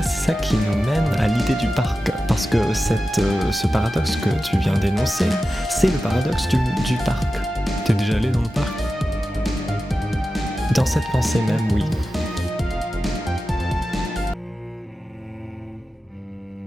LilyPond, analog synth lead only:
\new Staff \with { instrumentName = "Analog synth lead" } { \time 4/4 \key f \mixolydian \tempo 4 = 134 f''8 ees''8 d''8 d''8 f''8 f''4. | g''4 r8 aes''4 aes''8 g''8 g''8 | g''4 g''8 f''8 g''4 ees''4 | f''4 r8 g''8 a''4. f''8 |
f''2 r4 d''8 ees''8~ | ees''4 r8 f''8 g''4. aes''8 | bes''2 r4 ees''4 | f''4 r8 g''8 a''4. f''8 | }